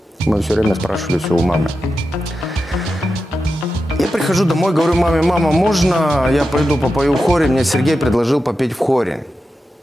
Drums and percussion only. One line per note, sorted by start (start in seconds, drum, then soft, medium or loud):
0.20 closed hi-hat medium
0.20 claves medium
0.20 shekere medium
0.36 shekere soft
0.50 closed hi-hat soft
0.50 shekere medium
0.66 closed hi-hat soft
0.66 claves medium
0.66 shekere soft
0.80 closed hi-hat medium
0.80 shekere medium
0.95 closed hi-hat soft
0.95 shekere soft
1.09 closed hi-hat soft
1.09 claves medium
1.09 shekere medium
1.25 closed hi-hat soft
1.25 shekere soft
1.38 closed hi-hat medium
1.38 shekere medium
1.54 claves soft
1.54 shekere soft
1.68 closed hi-hat soft
1.68 shekere medium
1.83 shekere soft
1.97 closed hi-hat medium
1.97 claves medium
1.97 shekere medium
2.12 closed hi-hat soft
2.12 shekere soft
2.26 closed hi-hat soft
2.26 shekere medium
2.42 shekere soft
2.56 kick medium
2.56 closed hi-hat medium
2.56 claves medium
2.56 shekere medium
2.71 kick medium
2.71 closed hi-hat soft
2.71 shekere soft
2.85 snare soft
2.85 closed hi-hat soft
2.85 shekere medium
3.00 claves medium
3.00 shekere soft
3.15 closed hi-hat medium
3.15 shekere medium
3.31 shekere soft
3.45 kick medium
3.45 open hi-hat medium
3.45 claves medium
3.45 shekere medium
3.61 shekere soft
3.74 closed hi-hat medium
3.74 shekere medium
3.90 kick medium
3.90 claves medium
3.90 shekere soft
4.04 snare medium
4.04 closed hi-hat soft
4.04 shekere medium
4.19 snare medium
4.19 closed hi-hat soft
4.19 shekere soft
4.34 closed hi-hat medium
4.34 claves medium
4.34 shekere medium
4.49 closed hi-hat soft
4.49 shekere soft
4.63 closed hi-hat soft
4.63 shekere medium
4.78 snare medium
4.78 shekere soft
4.92 kick medium
4.92 closed hi-hat medium
4.92 claves medium
4.92 shekere medium
5.08 kick medium
5.08 shekere soft
5.22 closed hi-hat soft
5.22 shekere medium
5.37 closed hi-hat soft
5.37 claves medium
5.37 shekere soft
5.51 closed hi-hat medium
5.51 shekere medium
5.67 closed hi-hat soft
5.67 shekere soft
5.80 kick medium
5.80 open hi-hat medium
5.80 claves medium
5.80 shekere medium
5.96 closed hi-hat soft
5.96 shekere soft
6.10 closed hi-hat medium
6.10 shekere medium
6.26 kick medium
6.26 claves medium
6.26 shekere soft
6.40 snare medium
6.40 closed hi-hat soft
6.40 shekere medium
6.56 snare medium
6.56 shekere soft
6.70 closed hi-hat medium
6.70 claves medium
6.70 shekere medium
6.85 closed hi-hat soft
6.85 shekere soft
6.99 closed hi-hat soft
6.99 shekere medium
7.15 snare medium
7.15 shekere soft
7.29 kick medium
7.29 closed hi-hat medium
7.29 claves medium
7.29 shekere medium
7.43 kick medium
7.43 closed hi-hat soft
7.43 shekere soft
7.58 closed hi-hat soft
7.58 shekere medium
7.73 claves medium
7.73 shekere soft
7.87 closed hi-hat medium
7.87 shekere medium
8.04 shekere soft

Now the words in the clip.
Мы все время спрашивали все у мамы. Я прихожу домой, говорю маме, мама, можно я пойду попою в хоре? Мне Сергей предложил попеть в хоре.